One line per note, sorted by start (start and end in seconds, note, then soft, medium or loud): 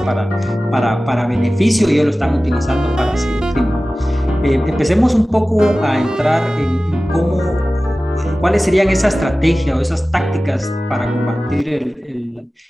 0.03 0.45 G2 medium
0.03 0.29 G3 medium
0.03 0.29 D4 medium
0.03 0.29 F4 medium
0.03 0.29 A#4 medium
0.30 0.87 F3 medium
0.30 0.87 G3 medium
0.30 0.87 D4 medium
0.30 0.88 F4 medium
0.30 0.88 A#4 medium
0.47 0.90 A2 loud
0.75 1.32 G3 medium
0.75 1.32 D4 medium
0.75 1.32 F4 medium
0.75 1.32 A#4 medium
0.90 1.33 A#2 medium
1.34 1.77 G2 medium
1.34 1.78 G3 medium
1.34 1.79 D4 medium
1.34 1.79 F4 medium
1.34 1.79 A#4 medium
1.78 2.21 G#2 medium
1.78 2.04 F#3 medium
1.78 2.05 B3 medium
1.78 2.05 D#4 medium
2.22 2.65 D#2 loud
2.22 2.48 F#3 medium
2.22 2.49 B3 medium
2.22 2.49 D#4 medium
2.51 3.07 B3 medium
2.51 3.08 C#4 medium
2.51 3.08 D#4 medium
2.51 3.08 F4 medium
2.51 3.08 G#4 medium
2.67 3.10 C#2 medium
2.67 2.95 F4 medium
2.97 3.15 F#4 loud
3.10 3.25 B1 loud
3.10 3.55 F3 medium
3.10 3.55 B3 medium
3.10 3.55 D#4 medium
3.10 3.41 G#4 loud
3.25 3.40 G#1 medium
3.40 3.54 F1 medium
3.40 3.50 F4 loud
3.55 3.82 A#1 medium
3.55 3.81 D#3 medium
3.55 3.81 G3 medium
3.55 4.78 A#3 medium
3.55 3.81 D4 medium
3.55 4.78 D4 medium
3.55 4.78 D#4 medium
3.55 4.78 F4 medium
3.55 3.81 F4 medium
3.55 4.78 G4 medium
3.84 3.91 A#1 soft
3.99 4.42 C2 loud
4.27 4.41 D#3 medium
4.27 4.41 G3 medium
4.27 4.42 D4 medium
4.27 4.42 F4 medium
4.43 4.70 D2 medium
4.71 4.80 D2 soft
4.71 4.85 D#3 medium
4.71 4.85 G3 medium
4.71 4.85 D4 medium
4.71 4.86 F4 medium
4.87 5.14 D#2 medium
5.16 5.24 D#2 soft
5.31 5.74 F2 medium
5.58 5.73 D#3 medium
5.58 6.15 G#3 medium
5.58 5.73 G#3 medium
5.58 6.16 C4 medium
5.58 5.74 C4 medium
5.58 5.79 C4 loud
5.58 6.16 D#4 medium
5.58 6.16 F4 medium
5.58 6.16 G4 medium
5.75 6.02 G#2 loud
5.75 6.06 D#4 medium
6.03 6.11 G#2 soft
6.03 6.21 G4 loud
6.19 6.62 A#2 medium
6.19 6.92 G#4 medium
6.63 7.06 F2 loud
6.92 7.48 D#3 medium
6.92 7.49 G3 medium
6.92 7.49 D4 medium
6.92 7.49 F4 medium
7.06 7.50 D#2 medium
7.06 7.93 A#3 medium
7.06 7.37 D4 medium
7.06 7.22 G4 loud
7.38 7.98 D4 medium
7.38 8.22 G4 medium
7.38 7.79 A#4 loud
7.52 7.94 C2 medium
7.84 7.98 A4 medium
7.96 8.39 D2 medium
7.96 8.82 D4 medium
7.96 8.81 F4 medium
8.00 8.25 A4 loud
8.24 8.38 D#3 medium
8.24 8.38 G3 medium
8.24 8.39 D4 medium
8.24 8.39 F4 medium
8.24 8.34 G4 medium
8.40 8.67 D#2 medium
8.44 8.72 D#4 medium
8.69 8.77 D#2 soft
8.69 8.79 D#4 medium
8.84 9.11 A#1 medium
8.84 9.70 C#4 medium
8.84 9.70 E4 medium
8.89 9.28 A#4 medium
9.13 9.21 A#1 soft
9.13 9.27 G#3 medium
9.13 9.27 C#4 medium
9.13 9.27 E4 medium
9.28 9.71 C#2 medium
9.73 10.16 D#2 medium
10.16 10.60 G2 medium
10.16 10.44 D#3 medium
10.16 10.44 C#4 medium
10.16 10.44 G4 medium
10.16 10.44 A#4 medium
10.61 11.04 G#2 medium
10.61 10.90 D#4 medium
10.61 10.89 G#4 medium
10.61 11.46 B4 medium
10.91 11.34 D#4 medium
10.91 11.60 F#4 medium
10.91 11.36 A#4 medium
11.05 11.48 A#2 loud
11.05 11.32 G#3 medium
11.05 11.32 B3 medium
11.05 11.32 F#4 medium
11.05 11.32 A#4 medium
11.35 11.60 B3 medium
11.35 11.60 D#4 medium
11.35 11.60 G#4 medium
11.49 11.60 F#2 medium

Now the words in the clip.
para, para, para beneficio y ellos lo están utilizando para cibercrimen. Eh, empecemos un poco a entrar en, cómo, cuáles serían esa estrategia o esas tácticas para combatir el,